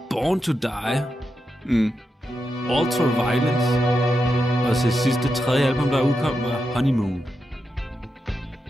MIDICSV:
0, 0, Header, 1, 5, 480
1, 0, Start_track
1, 0, Key_signature, 2, "minor"
1, 0, Tempo, 1260504
1, 338, Tempo, 1382488
1, 818, Time_signature, 3, 2, 24, 8
1, 818, Tempo, 1219512
1, 3143, End_track
2, 0, Start_track
2, 0, Title_t, "Violin section"
2, 0, Program_c, 0, 48
2, 0, Note_on_c, 0, 76, 47
2, 225, Note_off_c, 0, 76, 0
2, 340, Note_on_c, 0, 76, 35
2, 716, Note_off_c, 0, 76, 0
2, 819, Note_on_c, 0, 74, 32
2, 2560, Note_off_c, 0, 74, 0
2, 3143, End_track
3, 0, Start_track
3, 0, Title_t, "Violin section"
3, 0, Program_c, 1, 48
3, 0, Note_on_c, 1, 67, 46
3, 225, Note_off_c, 1, 67, 0
3, 336, Note_on_c, 1, 67, 41
3, 713, Note_off_c, 1, 67, 0
3, 817, Note_on_c, 1, 66, 35
3, 2559, Note_off_c, 1, 66, 0
3, 3143, End_track
4, 0, Start_track
4, 0, Title_t, "Viola section"
4, 0, Program_c, 2, 48
4, 0, Note_on_c, 2, 59, 41
4, 225, Note_off_c, 2, 59, 0
4, 341, Note_on_c, 2, 59, 41
4, 716, Note_off_c, 2, 59, 0
4, 819, Note_on_c, 2, 59, 35
4, 2560, Note_off_c, 2, 59, 0
4, 3143, End_track
5, 0, Start_track
5, 0, Title_t, "Cello section"
5, 0, Program_c, 3, 48
5, 818, Note_on_c, 3, 47, 36
5, 2559, Note_off_c, 3, 47, 0
5, 3143, End_track
0, 0, End_of_file